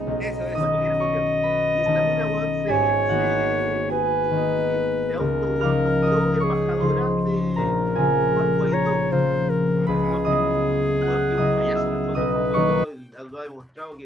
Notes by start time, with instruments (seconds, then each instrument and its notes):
Already playing: harp C#2 G#3 B3 D#4 C#5
0.07 harp B1, clarinet D#5
0.55 harp D#3 B3 C#4 D#4 D#5 D#6
1.00 harp C#5 C#6
1.43 harp B4 B5
1.86 harp D#3 B3 C#4 D#4 A4 A5
2.68 harp G#1 G#4 G#5, clarinet C#5
3.09 harp D#3 A#3 B3 D#4 F#4 F#5
3.89 harp G#4 G#5, clarinet B4
4.31 harp D#3 A#3 B3
4.37 harp D#4
5.19 harp C#2, clarinet A#4
5.61 harp C#3 F3 C#4 D#4 F5 F6
6.02 harp D#5 D#6
6.40 clarinet G#4, harp C#5 C#6
6.80 harp C#3 F3 C#4 D#4 C5 C6
7.56 harp A#1 A#4 A#5, clarinet A#4
7.95 harp C#3 F3 C4 G#4 G#5
8.00 harp F4
8.71 harp A#4 A#5, clarinet C#5
9.11 harp C#3 F3 C4 F4, clarinet C5
9.50 clarinet A#4
9.87 harp C#2 B4 B5, clarinet G#4
10.25 harp C#3 F#3 B3 E4 D#5 D#6
11.01 harp F#5 F#6
11.37 harp C#3 F#3 B3 E4 D#5 D#6
11.75 harp E5 E6
12.15 harp B1 D#5 D#6, clarinet B4
12.54 harp D#3 F#3 A#3 D#4 C#5 C#6